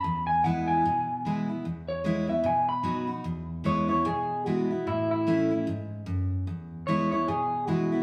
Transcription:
0.00 0.26 B5 loud
0.04 0.81 E2 medium
0.27 0.43 G#5 loud
0.44 0.83 E3 medium
0.44 0.83 G#3 medium
0.44 0.84 B3 loud
0.44 0.84 E4 loud
0.44 0.67 F#5 loud
0.68 1.46 G#5 medium
0.85 1.62 B2 medium
1.25 1.48 E3 medium
1.25 1.49 G#3 medium
1.25 1.49 B3 medium
1.25 1.48 E4 medium
1.49 1.65 B3 soft
1.49 1.65 E4 medium
1.65 2.42 E2 medium
1.88 2.28 C#5 medium
2.04 2.28 E3 medium
2.04 2.28 G#3 loud
2.04 2.28 B3 medium
2.04 2.26 E4 loud
2.27 2.45 B3 soft
2.27 2.44 E4 medium
2.27 2.45 E5 medium
2.44 3.22 B2 loud
2.44 2.68 G#5 medium
2.69 3.24 B5 loud
2.83 3.08 F#3 medium
2.83 3.08 B3 medium
2.83 3.08 D#4 medium
2.83 3.06 F#4 medium
3.07 3.25 D#4 soft
3.07 3.24 F#4 medium
3.24 4.02 E2 medium
3.64 3.88 E3 medium
3.64 3.89 G#3 loud
3.64 3.88 B3 loud
3.64 3.87 E4 loud
3.64 3.88 C#5 medium
3.88 4.06 B3 medium
3.88 4.05 E4 medium
3.88 4.05 C#5 medium
4.05 4.83 B2 loud
4.05 4.47 G#4 medium
4.46 4.69 E3 medium
4.46 4.70 G#3 medium
4.46 4.70 B3 medium
4.46 4.69 E4 medium
4.46 4.86 F#4 loud
4.71 4.87 B3 soft
4.71 4.86 E4 medium
4.87 5.64 A2 medium
4.87 5.10 E4 loud
5.11 5.50 E4 loud
5.27 5.50 E3 medium
5.27 5.50 A3 loud
5.27 5.51 C#4 loud
5.27 5.50 E4 loud
5.51 5.67 C#4 medium
5.51 5.67 E4 medium
5.67 6.06 G#2 medium
6.06 6.46 F#2 medium
6.47 7.25 E2 medium
6.87 7.11 E3 medium
6.87 7.11 G#3 medium
6.87 7.11 B3 loud
6.87 7.11 E4 medium
6.87 7.10 C#5 loud
7.12 7.29 B3 medium
7.12 7.28 E4 medium
7.12 7.28 C#5 medium
7.28 8.02 B2 medium
7.28 7.68 G#4 medium
7.67 7.91 E3 medium
7.67 7.91 G#3 medium
7.67 7.92 B3 medium
7.67 7.91 E4 loud
7.67 8.02 F#4 medium
7.92 8.02 B3 medium
7.92 8.02 E4 medium

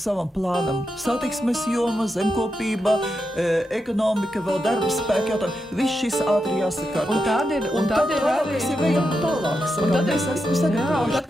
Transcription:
0.54 0.75 G4 medium
0.88 1.04 F4 medium
1.05 1.21 D#4 medium
1.22 1.42 D4 medium
1.54 1.74 D#4 medium
1.87 2.08 F4 medium
2.21 2.41 G4 medium
2.53 2.73 F4 medium
2.86 3.02 G4 medium
3.03 3.18 B4 medium
3.18 4.13 C5 medium
4.16 4.64 A#4 medium
4.48 4.69 D4 medium
4.65 4.81 G4 medium
4.82 4.97 C4 medium
4.82 4.97 A4 medium
4.98 5.14 A#3 medium
4.98 5.14 A#4 medium
5.14 5.34 A3 medium
5.14 6.10 C5 medium
5.47 5.67 A#3 medium
5.80 6.00 C4 medium
6.12 6.33 D4 medium
6.12 7.08 A4 medium
6.45 6.66 C4 medium
6.77 6.94 D4 medium
6.95 7.11 F#4 medium
7.11 8.08 G4 medium
7.11 7.60 A#4 medium
7.62 7.77 C5 medium
7.77 7.94 D5 medium
7.95 8.11 D#5 medium
8.11 8.59 D#4 medium
8.11 9.08 C5 medium
8.44 8.65 G2 medium
8.61 8.77 C4 medium
8.78 8.94 F2 medium
8.78 8.94 D4 medium
8.95 9.11 D#2 medium
8.95 9.10 D#4 medium
9.11 9.32 D2 medium
9.11 10.08 F4 medium
9.11 9.27 D5 medium
9.28 9.44 C5 medium
9.44 9.65 D#2 medium
9.44 9.60 B4 medium
9.61 9.77 D#5 medium
9.78 9.99 F2 medium
9.78 9.94 D5 medium
9.94 10.10 C5 medium
10.11 10.31 G2 medium
10.11 11.08 D4 medium
10.11 10.31 B4 medium
10.44 10.65 F2 medium
10.44 10.65 D5 medium
10.77 10.93 G2 medium
10.77 11.19 A#4 medium
10.95 11.10 B2 medium
11.10 11.19 C3 medium
11.10 11.19 D#4 medium

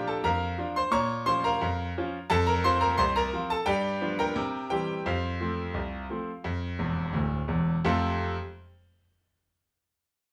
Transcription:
0.00 0.27 A#2 medium
0.00 0.26 F3 medium
0.00 0.27 D4 medium
0.00 0.27 F4 medium
0.00 0.27 G4 medium
0.00 0.25 A#4 medium
0.00 0.26 G5 loud
0.00 0.24 A#5 loud
0.08 0.24 A4 medium
0.08 0.24 A5 medium
0.24 0.53 F2 medium
0.24 0.72 A#4 medium
0.24 0.73 F5 medium
0.24 0.76 A#5 loud
0.58 0.77 F3 medium
0.58 0.78 D4 medium
0.58 0.78 F4 medium
0.76 0.93 C5 medium
0.76 0.93 C6 loud
0.91 1.21 A#2 medium
0.91 1.25 C#5 medium
0.91 1.25 A#5 medium
0.91 1.27 C#6 loud
1.26 1.45 F3 medium
1.26 1.46 C#4 medium
1.26 1.46 F4 medium
1.26 1.43 C5 medium
1.26 1.44 C6 loud
1.44 2.27 A#4 medium
1.44 2.27 F5 medium
1.44 2.30 A#5 loud
1.61 1.91 F2 medium
1.98 2.16 F3 medium
1.98 2.16 C#4 medium
1.98 2.17 F4 medium
2.30 2.59 F2 loud
2.30 2.47 A4 loud
2.30 2.47 A5 loud
2.47 2.64 A#4 medium
2.47 2.64 A#5 loud
2.64 2.83 F3 medium
2.64 2.84 C4 medium
2.64 2.84 F4 medium
2.64 2.81 C5 medium
2.64 2.82 C6 loud
2.81 2.98 A#4 medium
2.81 2.98 A#5 loud
2.98 3.28 C2 medium
2.98 3.15 C5 loud
2.98 3.15 C6 loud
3.16 3.49 A#4 loud
3.16 3.50 A#5 loud
3.33 3.52 F3 medium
3.33 3.52 C4 medium
3.33 3.53 F4 medium
3.50 3.67 A4 medium
3.50 3.68 A5 loud
3.66 3.96 G2 loud
3.66 4.15 G4 medium
3.66 4.15 D5 medium
3.66 4.18 G5 loud
4.01 4.20 F3 medium
4.01 4.21 B3 medium
4.01 4.21 D4 medium
4.19 4.68 A#4 medium
4.19 4.68 G5 medium
4.19 4.71 A#5 loud
4.36 4.66 C3 loud
4.70 4.90 E3 medium
4.70 4.90 G3 medium
4.70 4.90 C4 medium
4.70 5.04 G4 medium
4.70 5.06 G5 loud
5.06 5.36 F2 medium
5.06 7.12 F4 medium
5.06 7.11 C5 medium
5.06 7.15 F5 medium
5.41 5.60 F3 medium
5.41 5.60 A3 soft
5.41 5.61 C4 medium
5.74 6.05 C2 medium
6.10 6.29 F3 soft
6.10 6.30 A3 soft
6.10 6.30 C4 soft
6.44 6.75 F2 medium
6.79 7.06 E1 medium
6.79 7.06 E2 medium
7.13 7.40 D1 medium
7.13 7.40 D2 medium
7.48 7.75 E1 medium
7.48 7.75 E2 medium
7.85 8.23 F2 loud
7.85 8.23 C3 medium
7.85 8.23 A3 medium
7.85 8.24 C4 medium
7.85 8.24 F4 medium
7.85 8.24 A4 medium

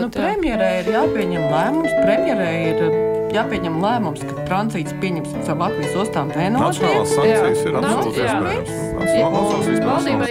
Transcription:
0.53 3.41 A3 medium
0.53 1.35 E5 soft
0.87 1.02 A4 medium
1.01 1.96 C#4 medium
1.01 1.17 C5 medium
1.18 1.34 C5 medium
1.36 1.83 E5 medium
1.49 2.43 E3 medium
1.49 2.28 G4 soft
1.84 2.63 E5 medium
1.97 2.43 C#4 medium
1.97 2.17 A4 soft
2.17 2.63 C5 medium
2.29 2.44 G4 soft
2.45 4.35 A2 medium
2.64 4.39 A4 medium
2.93 3.40 E3 medium
3.42 3.89 E3 medium
3.42 4.36 C#4 soft
3.74 4.36 G4 soft
3.90 4.20 B2 medium
4.20 4.36 C#3 medium
4.37 6.27 D3 medium
4.85 5.81 F#3 medium
4.85 5.65 D4 soft
5.34 6.27 A2 medium
5.34 6.27 C4 soft
5.67 6.12 D4 soft
5.67 5.83 A4 medium
5.82 6.28 F#3 medium
5.82 6.78 B4 medium
6.13 6.27 D4 soft
6.29 8.18 D3 medium
6.29 7.55 D4 soft
6.76 7.72 F#3 medium
6.80 6.94 A4 medium
6.95 7.10 A4 medium
7.11 7.74 A4 medium
7.23 8.18 A2 medium
7.56 8.18 D4 soft
7.73 8.19 F#3 medium
7.73 8.21 F#4 medium
8.21 10.09 A2 medium
8.53 9.17 A4 soft
8.68 9.15 E3 medium
9.00 9.50 E4 soft
9.00 9.16 E5 medium
9.15 9.61 E3 medium
9.15 9.34 C5 medium
9.34 9.96 A4 medium
9.46 9.81 C#4 soft
9.50 9.65 G4 medium
9.61 9.94 E3 medium
9.66 9.81 E4 medium
9.81 10.26 C#4 loud
9.94 10.26 E3 soft
10.09 10.26 A2 medium

